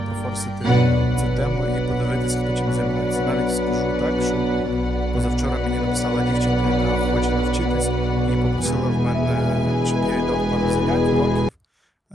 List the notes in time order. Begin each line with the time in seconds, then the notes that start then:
Already playing: G1 G2 G3 A#3 A#4 D5 G5, reverse cymbal
0.16 G2
0.65 B1 B2 F#3 B3 D4 B4 D5 F#5, sub drop
1.17 B2
1.67 B3
2.16 B2
2.66 B2 D5
3.17 B2
3.67 B3
4.17 B2
4.65 B1 B2 F#3 B3 D4 B4 D5 F#5
5.17 B2
5.66 B3
6.16 B2
6.64 B2
7.15 B2
7.64 B3
8.15 B2
8.65 E1 E2 B2 G#3 B3 E4 G#4 B4 G#5
9.15 E2 E5
9.65 E3
10.15 E2
10.63 E2
11.12 E2